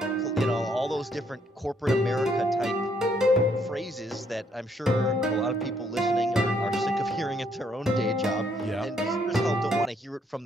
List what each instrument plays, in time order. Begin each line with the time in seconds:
0.01 oud D#4
0.37 oud G4, frame drum
0.93 frame drum
1.12 frame drum
1.87 oud G4, frame drum
2.17 oud G4
2.25 oud F4, frame drum
2.43 frame drum
2.62 oud G4, frame drum
2.99 oud A#4, frame drum
3.21 oud C5
3.36 frame drum
4.11 frame drum
4.86 oud C4, frame drum
5.23 oud D#4, frame drum
5.61 frame drum
5.97 oud F4, frame drum
6.36 oud G4, frame drum
6.73 oud G4, frame drum
7.11 frame drum
7.48 frame drum
7.86 oud C4, frame drum
8.23 oud D#4, frame drum
8.60 frame drum
8.98 oud F4, frame drum
9.34 oud G4, frame drum
9.71 oud F4, frame drum